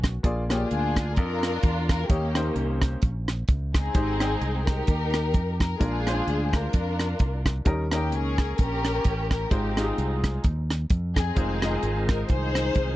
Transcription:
Already playing: B1
0.04 kick, cross-stick, closed hi-hat
0.23 A#1 A#2 A#3 F4 G#4 D5, kick, closed hi-hat
0.49 A#3 F4 G4 G#4 C#5, cross-stick, closed hi-hat
0.57 D5
0.70 D2 D4 F4 G#4, closed hi-hat
0.96 kick, cross-stick, closed hi-hat
1.16 F2 D4 F4 A#4, kick, closed hi-hat
1.43 cross-stick, closed hi-hat
1.63 E2, kick, closed hi-hat
1.89 A#4, kick, cross-stick, closed hi-hat
2.09 D#2 D#3 A#3 C#4 D#4 G4 C#5, kick, closed hi-hat
2.35 A#3 D#4 G4 C5, cross-stick, closed hi-hat
2.56 C2, closed hi-hat
2.82 kick, cross-stick, closed hi-hat
3.02 A#1, kick, closed hi-hat
3.28 cross-stick, closed hi-hat
3.48 C#2, kick, closed hi-hat
3.74 C4 D#4 G#4, kick, cross-stick, closed hi-hat
3.94 G#1 G#2 G#3 D#4 G4 C5, kick, closed hi-hat
4.20 G#3 D#4 C5 G5, cross-stick, closed hi-hat
4.41 C2, closed hi-hat
4.67 D#4 G4 A#4, kick, cross-stick, closed hi-hat
4.87 D#2, kick, closed hi-hat
5.14 cross-stick, closed hi-hat
5.34 F2, kick, closed hi-hat
5.60 A#4, kick, cross-stick, closed hi-hat
5.79 A#1 A#2 G#3 D4 F4 G#4 A#4, kick, closed hi-hat
6.06 G#3 C#4 F4 C5, cross-stick, closed hi-hat
6.12 D4
6.27 D2, closed hi-hat
6.53 D4 F4 A#4, kick, cross-stick, closed hi-hat
6.73 F2, kick, closed hi-hat
6.99 cross-stick, closed hi-hat
7.19 C2, kick, closed hi-hat
7.46 kick, cross-stick, closed hi-hat
7.65 D#2 D#3 G3 C#4 D#4 A#4, kick, closed hi-hat
7.91 A#3 C#4 D#4 G4 A#4, cross-stick, closed hi-hat
8.12 C#2 C#4 G#4, closed hi-hat
8.38 kick, cross-stick, closed hi-hat
8.58 A#1 C#4 G4 A#4, kick, closed hi-hat
8.85 cross-stick, closed hi-hat
9.04 A1, kick, closed hi-hat
9.31 A#4, kick, cross-stick, closed hi-hat
9.50 G#1 G#2 G#3 C4 D#4 F4 G4 C5, kick, closed hi-hat
9.77 G#3 D#4 F4 G4, cross-stick, closed hi-hat
9.84 G#4
9.98 C2, closed hi-hat
10.24 kick, cross-stick, closed hi-hat
10.44 D#2, kick, closed hi-hat
10.70 cross-stick, closed hi-hat
10.90 F2, kick, closed hi-hat
11.16 C4 D#4 G#4, kick, cross-stick, closed hi-hat
11.35 F1 D#3 G#3 C4 D#4 F4 C5, kick, closed hi-hat
11.62 G#3 D#4 F4 D#5, cross-stick, closed hi-hat
11.83 G#1, closed hi-hat
12.09 A#4, kick, cross-stick, closed hi-hat
12.29 C2 D#4 G#4 C5, kick, closed hi-hat
12.55 cross-stick, closed hi-hat
12.75 C2, kick, closed hi-hat

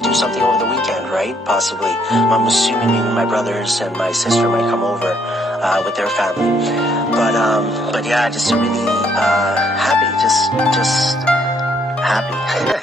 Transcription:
Already playing: G2 A#3
0.00 G4
0.04 A#4
0.24 G4
0.40 A4
0.60 A#4
0.77 C5
1.49 A#4
1.82 A4
2.10 A#2 A#3
2.15 G4
2.53 G4
2.73 A4
2.81 A#2 A#3
2.86 G4 A#4
3.95 C5
4.25 A#2 A#3
4.31 F4 D5
5.01 D#5
5.72 D5
6.06 C5
6.36 D3 A#3
6.41 F4
6.78 A#4
7.06 D3 A#3
7.11 F4 D5
8.46 G2 A#3
8.50 D4 D5
8.87 D#5
9.04 G5
9.22 F5
9.57 G5
9.90 A5
10.51 C3 C4
10.57 D#4 G5
10.65 A5
10.72 G5
11.27 F5
11.97 D#5
12.15 D5
12.32 C5
12.51 A#4
12.60 D#3 C4
12.66 G4 C5

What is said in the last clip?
do something over the weekend, right? Possibly. I'm assuming maybe my brothers and my sister might come over uh, with their family. But um, but yeah, just a really uh, happy. Just just happy.